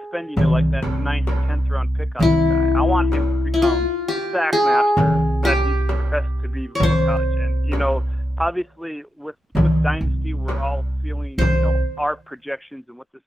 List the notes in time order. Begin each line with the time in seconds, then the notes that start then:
Already playing: G#4
0.37 C2, frame drum, darbuka dum
0.83 C2, darbuka tek, frame drum
1.27 darbuka tek, frame drum
2.19 C2 E4, darbuka dum, frame drum
3.12 darbuka tek, frame drum
3.54 E4
3.62 F4
4.08 G4
4.53 G#4
4.97 C2, darbuka dum, frame drum
5.43 G4, darbuka tek, frame drum
5.89 darbuka tek, frame drum
6.75 C#5
6.80 C2 C5, frame drum, darbuka dum
7.72 darbuka tek, frame drum
8.19 darbuka ka
8.64 darbuka ka
9.55 C2, darbuka dum, frame drum
10.01 C2
10.48 darbuka tek, frame drum
11.38 C2 C5, darbuka dum, frame drum